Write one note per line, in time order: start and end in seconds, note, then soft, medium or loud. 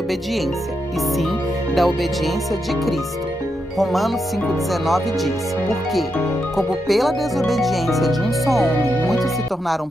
0.00 0.14 C#4 soft
0.00 0.14 G#4 medium
0.08 3.40 C#2 medium
0.08 0.30 F4 soft
0.08 3.37 F4 medium
0.08 3.37 A#4 medium
0.24 0.43 C#5 medium
0.38 0.57 F3 medium
0.38 0.60 F4 soft
0.38 0.57 G#4 medium
0.38 0.57 A#4 soft
0.52 0.72 G#4 medium
0.52 0.71 A#5 medium
0.68 0.91 F4 medium
0.68 0.86 D#5 medium
0.95 1.15 D#3 medium
0.95 1.15 C#4 medium
0.95 1.20 F4 medium
0.95 1.14 G#4 medium
0.95 1.15 C#6 medium
1.10 1.29 C#5 medium
1.25 1.50 F4 medium
1.25 1.43 D#6 medium
1.39 1.58 A#4 medium
1.39 1.58 C#5 medium
1.54 1.73 A#4 medium
1.58 1.80 F4 medium
1.68 1.87 C#4 medium
1.68 1.87 G#4 medium
1.89 2.10 F4 medium
1.97 2.16 C#5 medium
2.11 2.30 F3 medium
2.11 2.30 G#4 soft
2.11 2.30 A#4 medium
2.18 2.40 F4 medium
2.25 2.45 G#4 soft
2.25 2.44 A#5 medium
2.40 2.59 D#5 medium
2.49 2.71 F4 medium
2.68 2.88 D#3 medium
2.68 2.88 C#4 medium
2.68 2.87 G#4 medium
2.68 2.88 C#6 medium
2.80 3.01 F4 soft
2.80 3.02 C#5 medium
2.98 3.16 D#6 medium
3.10 3.31 F4 soft
3.10 3.31 A#4 medium
3.10 3.31 C#5 medium
3.27 3.46 A#4 medium
3.40 3.60 C#4 medium
3.40 3.59 G#4 medium
3.40 3.60 G#4 medium
3.55 6.86 F#2 medium
3.55 6.83 G#4 medium
3.55 3.76 A#4 soft
3.55 6.83 A#4 medium
3.70 3.89 C#5 medium
3.83 4.03 F#3 medium
3.83 4.03 G#4 medium
3.83 4.03 A#4 medium
3.83 4.07 A#4 soft
3.98 4.18 G#4 medium
3.98 4.17 A#5 medium
4.12 4.36 A#4 medium
4.12 4.32 D#5 medium
4.12 4.32 F#5 medium
4.41 4.61 D#3 medium
4.41 4.61 C#4 medium
4.41 4.61 G#4 medium
4.41 4.66 A#4 medium
4.41 4.60 C#6 medium
4.56 4.75 C#5 medium
4.70 4.89 D#6 medium
4.75 4.97 A#4 medium
4.85 5.04 A#4 medium
4.85 5.04 C#5 medium
5.00 5.18 A#4 medium
5.05 5.27 A#4 medium
5.14 5.33 C#4 medium
5.14 5.33 G#4 medium
5.36 5.57 A#4 medium
5.43 5.62 C#5 medium
5.56 5.76 F#3 medium
5.56 5.75 G#4 medium
5.56 5.76 A#4 medium
5.66 5.87 A#4 medium
5.71 5.91 G#4 medium
5.71 5.90 A#5 medium
5.85 6.04 D#5 medium
5.85 6.04 F#5 medium
5.96 6.17 A#4 medium
6.14 6.34 D#3 medium
6.14 6.34 C#4 medium
6.14 6.33 G#4 medium
6.14 6.33 C#6 medium
6.26 6.48 A#4 soft
6.26 6.48 C#5 medium
6.43 6.62 D#6 medium
6.56 6.76 A#4 medium
6.56 6.78 A#4 soft
6.56 6.77 C#5 medium
6.73 6.91 A#4 medium
6.85 7.06 C#4 medium
6.85 7.05 G#4 medium
6.85 7.06 G#4 medium
7.00 9.48 B1 medium
7.00 9.48 F#4 medium
7.00 7.22 B4 soft
7.00 7.20 C#5 medium
7.00 9.48 D#5 medium
7.00 7.20 F#5 medium
7.15 7.34 D#5 medium
7.30 7.49 F#3 medium
7.30 7.49 B4 medium
7.30 7.53 B4 medium
7.30 7.49 C#5 medium
7.44 7.63 B4 medium
7.44 7.63 C#6 medium
7.58 7.83 B4 medium
7.58 7.78 F#5 medium
7.87 8.07 D#3 medium
7.87 8.07 C#4 medium
7.87 8.06 B4 medium
7.87 8.07 D#6 medium
7.92 8.13 B4 medium
8.01 8.21 D#5 medium
8.16 8.35 F#6 medium
8.22 8.43 B4 medium
8.31 8.50 C#5 medium
8.31 8.50 D#5 medium
8.45 8.64 C#5 medium
8.53 8.74 B4 medium
8.59 8.79 D#4 medium
8.59 8.78 B4 medium
8.59 8.79 B4 medium
8.73 8.93 C#5 medium
8.73 8.93 F#5 medium
8.83 9.04 B4 medium
8.88 9.07 D#5 medium
9.03 9.22 F#3 medium
9.03 9.22 B4 medium
9.03 9.22 C#5 medium
9.13 9.34 B4 medium
9.17 9.36 B4 medium
9.17 9.37 C#6 medium
9.30 9.48 F#5 medium
9.43 9.48 B4 medium